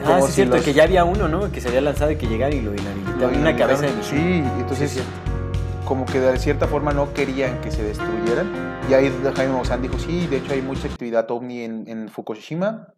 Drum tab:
HH |x-x-x-x-x-x-x-o-|x-x-x-x-x-x-x-x-|x-x-x-x-xxx-x-x-|x-xxx-x-xxx-x-x-|
CP |----x-------x---|----x-------x---|----x-------x---|----x-------x---|
SD |----o-------oo--|----o-------oo--|----o-------oo--|----o-------o---|
BD |------o-o-----o-|o-o-----o-------|------o-o-----o-|o-o-----o-------|

HH |x-x-x-x---------|
CP |----x-----------|
SD |----o---o-ooo-oo|
BD |------o-o-------|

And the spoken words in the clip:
Como Ah, sí, si es cierto, los- que ya había uno, ¿no? Que se había lanzado y que llegaron y lo inhabilitaron. Una cabeza de misil. Sí, entonces Sí, es cierto. como que de cierta forma no querían que se destruyeran. Y ahí Jaime Maussan dijo, sí, de hecho hay mucha actividad ovni en, en Fukushima